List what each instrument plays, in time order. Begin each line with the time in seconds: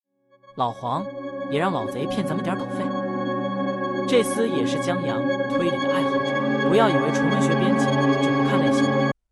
0.03 ambient pad B2 G3 F#4, synth texture C#4 C#5
4.61 ambient pad C#3 A3 G4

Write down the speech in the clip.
老黄也让老贼骗咱们点稿费。这厮也是江阳推理的爱好者。不要以为纯文学编辑就不看类型了，